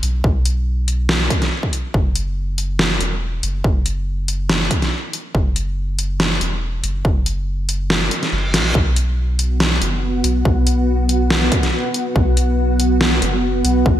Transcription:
0.03 0.23 B1 medium
0.03 closed hi-hat medium
0.24 1.29 B1 loud
0.24 kick loud
0.45 closed hi-hat medium
0.88 closed hi-hat medium
1.09 snare loud
1.30 kick loud
1.30 closed hi-hat medium
1.42 snare soft
1.42 closed hi-hat soft
1.63 kick medium
1.73 closed hi-hat medium
1.94 2.99 F#1 loud
1.94 kick loud
2.15 closed hi-hat medium
2.58 closed hi-hat medium
2.79 snare loud
3.00 3.42 E1 medium
3.00 closed hi-hat medium
3.43 3.63 F#1 medium
3.43 closed hi-hat medium
3.64 4.70 F#1 medium
3.64 kick loud
3.86 closed hi-hat medium
4.28 closed hi-hat medium
4.50 snare loud
4.71 kick loud
4.71 closed hi-hat medium
4.82 snare soft
4.82 closed hi-hat soft
5.13 closed hi-hat medium
5.35 6.40 F#1 loud
5.35 kick loud
5.56 closed hi-hat medium
5.99 closed hi-hat medium
6.20 snare loud
6.41 6.82 E1 medium
6.41 closed hi-hat medium
6.83 7.03 F#1 medium
6.83 closed hi-hat medium
7.05 8.10 F#1 loud
7.05 kick loud
7.26 closed hi-hat medium
7.69 closed hi-hat medium
7.90 snare loud
7.90 reverse cymbal medium
8.11 closed hi-hat medium
8.23 snare soft
8.23 closed hi-hat soft
8.32 8.55 F#1 loud
8.54 8.74 A#1 medium
8.54 snare medium
8.54 closed hi-hat medium
8.75 9.80 B1 loud
8.75 14.00 B3 medium
8.75 14.00 F#4 medium
8.75 kick loud
8.96 closed hi-hat medium
9.39 closed hi-hat medium
9.60 snare loud
9.81 10.23 F#1 medium
9.81 closed hi-hat medium
10.24 10.44 B1 medium
10.24 closed hi-hat medium
10.45 11.50 B1 loud
10.45 kick loud
10.67 closed hi-hat medium
11.09 closed hi-hat medium
11.30 snare loud
11.52 kick loud
11.52 closed hi-hat medium
11.63 snare soft
11.63 closed hi-hat soft
11.94 closed hi-hat medium
12.16 13.21 B1 loud
12.16 kick loud
12.37 closed hi-hat medium
12.80 closed hi-hat medium
13.01 snare loud
13.22 13.63 F#1 medium
13.22 closed hi-hat medium
13.64 13.84 B1 medium
13.64 closed hi-hat medium
13.86 14.00 B1 loud
13.86 kick loud

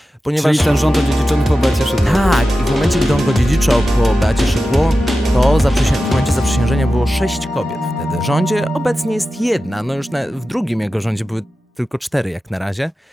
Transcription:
0.58 1.10 C2 loud
0.58 1.07 A#3 loud
0.58 1.08 D4 medium
0.58 1.08 D#4 medium
0.58 1.09 F4 medium
0.58 1.09 G4 loud
0.58 1.79 A#4 medium
0.58 1.79 F5 medium
0.58 1.79 D6 medium
0.58 3.33 D#6 medium
0.58 kick loud
0.58 closed hi-hat medium
0.58 ride medium
0.69 cross-stick soft
0.69 ride soft
0.77 closed hi-hat medium
0.77 ride medium
0.94 snare loud
0.94 closed hi-hat loud
0.94 ride medium
1.04 snare soft
1.10 1.79 C2 loud
1.10 1.78 A#3 medium
1.10 1.78 D4 medium
1.10 1.79 D#4 medium
1.10 1.79 F4 medium
1.10 1.79 G4 medium
1.10 open hi-hat medium
1.10 ride medium
1.29 closed hi-hat medium
1.29 ride medium
1.46 kick loud
1.46 closed hi-hat medium
1.46 ride medium
1.55 cross-stick soft
1.63 1.79 C5 medium
1.63 snare loud
1.63 closed hi-hat loud
1.63 ride medium
1.72 kick medium
1.72 cross-stick soft
1.72 snare soft
1.79 2.47 G#3 medium
1.79 3.34 G#3 medium
1.79 2.47 C4 medium
1.79 2.48 D#4 medium
1.79 2.48 F4 medium
1.79 2.48 A#4 medium
1.79 1.86 C5 medium
1.79 3.34 G5 medium
1.79 cross-stick soft
1.79 open hi-hat medium
1.79 ride medium
1.90 1.95 C5 medium
1.98 2.23 F1 loud
1.98 kick loud
1.98 closed hi-hat medium
1.98 ride medium
2.07 ride soft
2.15 2.36 G4 medium
2.15 closed hi-hat medium
2.15 ride medium
2.24 2.51 G#1 medium
2.32 snare loud
2.32 closed hi-hat medium
2.32 ride medium
2.42 snare soft
2.48 3.17 F1 loud
2.48 3.16 G#3 medium
2.48 3.16 C4 medium
2.48 3.17 D#4 medium
2.48 3.17 F4 medium
2.48 3.17 G4 medium
2.48 open hi-hat medium
2.48 ride medium
2.59 ride soft
2.67 2.82 G4 medium
2.67 cross-stick soft
2.67 snare medium
2.67 closed hi-hat medium
2.67 ride medium
2.76 snare loud
2.76 ride medium
2.83 2.91 F4 medium
2.83 kick loud
2.83 snare loud
2.83 closed hi-hat medium
2.83 ride medium
2.93 3.18 F4 medium
2.93 snare loud
2.93 snare soft
2.93 ride medium
3.01 snare loud
3.01 closed hi-hat medium
3.10 kick medium
3.17 3.84 G3 medium
3.17 3.85 A#3 medium
3.17 3.86 D4 medium
3.17 3.86 F4 medium
3.17 3.86 C5 medium
3.17 open hi-hat medium
3.17 ride medium
3.28 snare medium
3.36 3.86 G1 loud
3.36 4.72 G4 medium
3.36 4.72 F5 medium
3.36 4.72 A#5 medium
3.36 kick loud
3.36 closed hi-hat medium
3.36 ride medium
3.45 cross-stick soft
3.45 ride soft
3.53 closed hi-hat medium
3.53 ride medium
3.70 snare loud
3.70 closed hi-hat medium
3.70 ride loud
3.79 snare soft
3.86 4.55 G1 loud
3.86 4.54 G3 medium
3.86 4.54 A#3 medium
3.86 4.54 D4 medium
3.86 4.55 F4 medium
3.86 4.55 G4 medium
3.86 open hi-hat medium
3.86 ride medium
4.05 closed hi-hat medium
4.05 ride medium
4.22 kick loud
4.22 closed hi-hat medium
4.22 ride medium
4.31 cross-stick soft
4.39 snare loud
4.39 closed hi-hat medium
4.39 ride medium
4.48 kick medium
4.48 cross-stick soft
4.48 snare soft
4.55 5.22 G#3 medium
4.55 5.23 A#3 medium
4.55 5.23 C4 medium
4.55 5.24 D#4 medium
4.55 5.24 A#4 medium
4.55 cross-stick soft
4.55 open hi-hat medium
4.55 ride medium
4.73 4.99 G#1 loud
4.73 6.10 G#3 medium
4.73 6.10 G5 medium
4.73 6.10 C6 medium
4.73 kick loud
4.73 closed hi-hat medium
4.73 ride medium
4.83 ride soft
4.91 closed hi-hat medium
4.91 ride medium
5.00 5.27 C2 medium
5.07 snare loud
5.07 closed hi-hat medium
5.07 ride medium
5.17 snare soft
5.24 5.93 G#1 loud
5.24 5.84 G#3 medium
5.24 5.84 A#3 medium
5.24 5.84 C4 medium
5.24 5.85 D#4 medium
5.24 5.85 G4 medium
5.24 open hi-hat medium
5.24 ride medium
5.34 ride soft
5.43 cross-stick soft
5.43 closed hi-hat medium
5.43 ride medium
5.60 kick loud
5.60 closed hi-hat medium
5.60 ride medium
5.69 snare soft
5.77 snare loud
5.77 closed hi-hat medium
5.77 ride medium
5.85 6.10 G#3 medium
5.85 6.09 A#3 medium
5.85 6.11 C4 medium
5.85 6.11 D#4 medium
5.85 6.11 G4 medium
5.85 kick medium
5.85 snare medium
5.94 open hi-hat medium
5.94 ride medium
6.04 snare medium
6.09 6.22 C2 loud
6.09 9.63 D#3 medium
6.09 6.20 F3 medium
6.09 6.21 A#3 medium
6.09 6.22 D4 medium
6.09 6.22 D#4 medium
6.09 9.63 D5 medium
6.09 9.63 F5 medium
6.09 9.63 A#5 medium
6.09 kick loud
6.09 snare medium
6.14 6.23 G4 loud
6.26 7.11 C2 loud
6.26 10.32 F3 medium
6.26 10.33 A#3 medium
6.26 10.33 D4 medium
6.26 10.34 D#4 medium
6.26 kick loud
6.26 crash medium
6.31 10.35 G4 loud

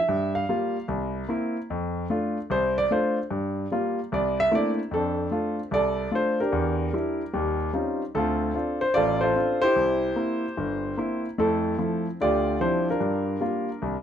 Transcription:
0.00 0.32 E5 medium
0.09 0.43 G2 medium
0.35 0.85 F5 medium
0.49 0.76 G3 medium
0.49 0.76 A#3 medium
0.49 0.76 F4 medium
0.88 1.23 C2 medium
1.29 1.56 A#3 medium
1.29 1.56 C4 soft
1.29 1.56 E4 medium
1.70 2.04 F2 medium
2.10 2.37 A3 medium
2.10 2.37 D4 soft
2.10 2.37 F4 medium
2.50 2.84 C2 medium
2.50 2.75 C5 medium
2.78 2.90 D5 loud
2.91 3.17 A3 medium
2.91 3.17 D4 medium
2.91 3.18 F4 medium
2.91 3.16 C5 medium
3.31 3.65 G2 medium
3.72 3.98 G3 medium
3.72 3.99 A#3 medium
3.72 3.98 F4 medium
4.12 4.46 C2 medium
4.12 4.37 D5 medium
4.40 4.52 E5 loud
4.51 4.78 A3 medium
4.51 4.78 A#3 medium
4.51 4.78 C4 medium
4.51 4.79 D4 medium
4.51 4.79 E4 medium
4.51 4.69 D5 medium
4.91 5.26 F2 medium
4.91 5.70 C4 medium
4.91 5.30 D4 medium
4.91 5.55 A4 medium
5.31 5.59 A3 soft
5.31 5.59 D4 soft
5.31 5.59 F4 medium
5.71 6.06 C2 medium
5.71 6.50 A4 medium
5.71 6.10 D5 loud
6.11 6.39 A3 soft
6.11 6.39 D4 soft
6.11 6.39 F4 medium
6.11 6.38 C5 medium
6.40 6.93 D4 medium
6.40 7.57 G4 medium
6.40 7.57 A#4 medium
6.52 6.87 E2 medium
6.93 7.21 G3 soft
6.93 7.21 D4 soft
6.93 7.21 E4 medium
7.33 7.68 D#2 medium
7.33 7.68 G3 medium
7.73 8.01 G3 soft
7.73 8.01 C4 soft
7.73 8.01 C#4 soft
7.73 8.01 D#4 soft
7.73 8.02 F4 medium
8.15 8.49 D2 medium
8.15 8.53 C4 medium
8.15 8.54 F4 medium
8.15 8.77 A4 medium
8.54 8.82 C4 medium
8.54 8.83 D4 soft
8.54 8.83 F4 medium
8.81 8.94 C5 medium
8.94 9.31 A1 medium
8.94 9.22 F4 medium
8.94 9.22 A4 medium
8.94 9.22 D5 loud
9.21 9.35 F4 medium
9.21 9.73 A4 medium
9.21 9.60 C5 medium
9.36 9.63 C4 medium
9.36 9.63 D4 soft
9.36 9.63 F4 medium
9.62 10.16 E4 medium
9.62 11.20 G4 medium
9.62 11.20 C5 loud
9.76 10.11 C2 medium
10.16 10.44 A#3 medium
10.16 10.44 C4 soft
10.16 10.45 E4 medium
10.57 10.92 G1 medium
10.97 11.25 A#3 soft
10.97 11.26 C4 soft
10.97 11.26 E4 medium
11.38 11.73 F2 medium
11.38 11.73 A3 medium
11.38 12.16 C4 medium
11.38 11.78 E4 medium
11.38 12.01 A4 medium
11.78 12.06 F3 medium
11.78 12.06 A3 soft
11.78 12.06 E4 medium
12.21 12.55 D2 medium
12.21 12.55 D3 medium
12.21 12.89 F4 medium
12.21 12.98 G4 medium
12.21 12.58 D5 loud
12.60 12.88 F3 medium
12.60 12.88 G3 soft
12.60 12.88 C4 soft
12.60 12.88 D4 soft
12.60 12.88 E4 medium
12.60 12.85 C5 medium
12.90 14.03 D4 medium
12.90 13.40 F4 medium
12.90 14.03 A#4 medium
13.00 13.35 G2 medium
13.41 13.68 G3 medium
13.41 13.68 A#3 soft
13.41 13.69 F4 medium
13.82 14.03 C2 medium

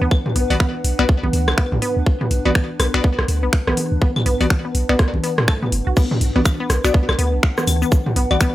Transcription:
0.00 0.07 D2 medium
0.00 0.08 B3 loud
0.00 5.95 D4 medium
0.00 5.97 B4 medium
0.00 5.97 F#5 medium
0.11 kick loud
0.11 claves medium
0.26 mid tom medium
0.36 0.45 B1 loud
0.36 0.42 B3 medium
0.36 open hi-hat medium
0.50 0.56 B1 loud
0.50 0.56 B3 medium
0.50 0.56 F#4 medium
0.50 0.56 D5 loud
0.50 open hi-hat soft
0.50 high conga medium
0.60 0.70 B3 loud
0.60 finger snap medium
0.60 kick loud
0.84 0.93 B1 medium
0.84 open hi-hat medium
0.99 1.05 B1 medium
0.99 1.03 B3 medium
0.99 1.05 B3 loud
0.99 1.05 F#4 medium
0.99 1.05 D5 loud
0.99 finger snap medium
1.09 kick loud
1.23 1.29 B1 loud
1.23 1.30 B3 loud
1.23 high conga medium
1.33 1.49 D2 medium
1.33 open hi-hat medium
1.48 1.54 B1 medium
1.48 cross-stick medium
1.48 claves medium
1.58 1.64 B3 medium
1.58 finger snap medium
1.58 kick loud
1.72 1.78 B1 loud
1.72 mid tom medium
1.82 1.92 B3 loud
1.82 open hi-hat medium
1.97 2.03 D2 loud
2.06 kick loud
2.21 2.25 B3 medium
2.21 mid tom medium
2.31 2.40 B1 loud
2.31 open hi-hat medium
2.45 2.51 B1 medium
2.45 2.51 B3 medium
2.45 2.52 B3 loud
2.45 2.51 F#4 medium
2.45 2.51 D5 medium
2.45 high conga medium
2.55 finger snap medium
2.55 kick loud
2.80 2.88 B1 loud
2.80 2.86 B3 medium
2.80 cross-stick medium
2.80 open hi-hat medium
2.80 claves medium
2.94 3.00 B1 medium
2.94 3.03 B3 loud
2.94 3.03 F#4 medium
2.94 3.03 D5 loud
2.94 finger snap medium
3.04 3.14 B3 medium
3.04 kick loud
3.19 3.25 B1 medium
3.19 cross-stick medium
3.28 3.44 D2 medium
3.28 open hi-hat medium
3.43 3.49 B1 loud
3.43 3.47 B3 medium
3.53 finger snap medium
3.53 kick loud
3.67 3.73 B1 loud
3.67 3.74 B3 loud
3.67 cross-stick medium
3.67 high conga soft
3.77 open hi-hat medium
3.77 high conga medium
3.92 3.98 D2 loud
4.02 4.08 B3 medium
4.02 kick loud
4.16 mid tom medium
4.16 claves medium
4.26 4.35 B1 loud
4.26 4.36 B3 loud
4.26 open hi-hat medium
4.41 4.47 B1 medium
4.41 4.46 B3 medium
4.41 4.46 F#4 medium
4.41 4.46 D5 medium
4.41 open hi-hat soft
4.41 high conga medium
4.50 finger snap medium
4.50 kick loud
4.65 4.69 B3 medium
4.75 4.84 B1 loud
4.75 open hi-hat medium
4.89 4.95 B1 medium
4.89 4.96 B3 loud
4.89 4.95 B3 medium
4.89 4.95 F#4 medium
4.89 4.95 D5 loud
4.89 finger snap medium
4.99 kick loud
4.99 cross-stick medium
4.99 open hi-hat soft
5.14 5.20 B1 medium
5.14 high conga medium
5.24 5.27 B3 medium
5.24 open hi-hat medium
5.38 cross-stick medium
5.38 mid tom medium
5.48 5.54 A3 medium
5.48 finger snap medium
5.48 kick loud
5.48 claves medium
5.62 5.65 B3 medium
5.62 mid tom medium
5.72 5.81 F#1 loud
5.72 open hi-hat medium
5.87 5.93 B1 loud
5.87 5.91 F#4 medium
5.97 6.06 B3 loud
5.97 8.54 D4 medium
5.97 kick loud
5.97 crash loud
5.97 shaker soft
6.11 mid tom medium
6.20 6.30 B1 loud
6.20 8.54 B4 loud
6.20 open hi-hat medium
6.29 8.54 F#5 medium
6.36 6.42 B1 loud
6.36 6.40 B3 medium
6.36 6.41 B3 medium
6.36 6.41 F#4 medium
6.36 6.41 D5 medium
6.36 high conga medium
6.45 finger snap medium
6.45 kick loud
6.45 claves medium
6.45 shaker soft
6.60 6.66 B3 loud
6.70 6.79 B1 loud
6.70 cross-stick medium
6.70 open hi-hat loud
6.70 shaker soft
6.84 6.90 B1 medium
6.84 6.93 B3 loud
6.84 6.93 F#4 medium
6.84 6.93 D5 loud
6.84 finger snap medium
6.84 shaker soft
6.94 7.01 B3 medium
6.94 kick loud
7.09 7.15 B1 medium
7.09 cross-stick medium
7.09 claves medium
7.19 7.35 D2 medium
7.19 7.28 B3 loud
7.19 open hi-hat medium
7.33 7.39 B1 loud
7.43 finger snap loud
7.43 kick loud
7.58 7.62 B3 medium
7.58 cross-stick medium
7.58 high conga medium
7.58 shaker soft
7.67 7.84 D2 medium
7.67 open hi-hat medium
7.67 high conga medium
7.67 claves medium
7.67 shaker soft
7.82 7.88 B3 loud
7.82 shaker soft
7.92 kick loud
7.92 shaker soft
8.06 mid tom medium
8.16 8.25 B1 loud
8.16 8.23 B3 medium
8.16 open hi-hat medium
8.31 8.37 B1 loud
8.31 8.36 B3 medium
8.31 8.36 F#4 medium
8.31 8.36 D5 loud
8.31 high conga medium
8.31 claves medium
8.41 8.50 B3 loud
8.41 finger snap loud
8.41 kick loud
8.41 shaker soft

